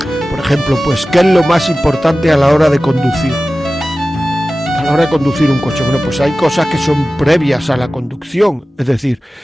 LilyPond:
<<
  \new Staff \with { instrumentName = "Fiddle" } { \time 9/8 \key a \major \tempo 4. = 117 b'8 a'8 cis''16. e''32 d''8 cis''8 d''8 fis''4 d''8 | e''8 e''8 cis''8 b'8 cis''4 cis''8 b'8 fis''8 | e''8 d''8 cis''8 e''8 b''8 a''8 a''4 e''8 | fis''8 fis''8 d''8 cis''8 d''4 d''4 b'8 |
a'2.~ a'8 r4 | r1 r8 | }
  \new Staff \with { instrumentName = "Harp" } { \time 9/8 \key a \major <d,, a,, a, fis a d'>8 <fis a d'>8 <fis a d'>8 a,8 <fis a d'>8 <fis a d'>8 <d,, d,>8 <fis a d'>8 <fis a d'>8 | <a,, a,>8 <a b cis'>8 <a b cis'>8 e,8 <a b cis'>8 <a b cis'>8 <a,, a,>8 <a b cis'>8 <a b cis'>8 | <e,, e,>8 <a b cis'>8 <a b cis'>8 e,8 <a b cis'>8 <a b cis'>8 <a,, a,>8 <a b cis'>8 <a b cis'>8 | <d,, d,>8 <fis a d'>8 <fis a d'>8 a,8 <fis a d'>8 <fis a d'>8 <d,, d,>8 <fis a d'>8 <fis a d'>8 |
<a,, a,>8 <a b cis'>8 <a b cis'>8 e,8 <a b cis'>8 <a b cis'>8 <a,, a,>8 <a b cis'>8 <a b cis'>8 | <a,, e, e b cis' a'>8 r1 | }
>>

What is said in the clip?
Por ejemplo, pues, ¿qué es lo más importante a la hora de conducir? A la hora de conducir un coche. Bueno, pues hay cosas que son previas a la conducción. Es decir,